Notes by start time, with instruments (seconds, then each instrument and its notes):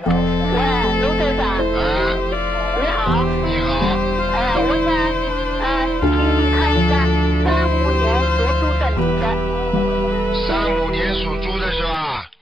0.06 sub bass F1, felt piano F2, string section F3 C5 E5, viola C4, violin A4
0.44 viola D4
0.82 felt piano A3, viola C4
1.57 felt piano E4 C5, viola A4, violin C5
1.96 viola G4
2.32 viola F4, violin D5
3.06 sub bass E1, felt piano E2, string section D3 D5, viola G4, violin C5
3.44 viola E4
3.81 felt piano G3, viola G4
4.18 viola F4
4.54 viola E4, felt piano E4 D5
5.28 viola D4
5.65 viola E4
6.01 sub bass D2, felt piano D2, string section F3 E5, viola F4, violin A4
6.38 viola D4
6.75 felt piano F3
7.47 viola E4, felt piano E4 E5, violin C5
7.84 viola G4
8.20 viola F4
8.96 sub bass E1, felt piano E2, string section G3 B4, viola G4, violin B4
9.73 felt piano G3, viola G4
10.11 viola A4
10.49 felt piano E4 E5, viola B4
10.88 viola G4
11.26 viola G4
11.64 viola B4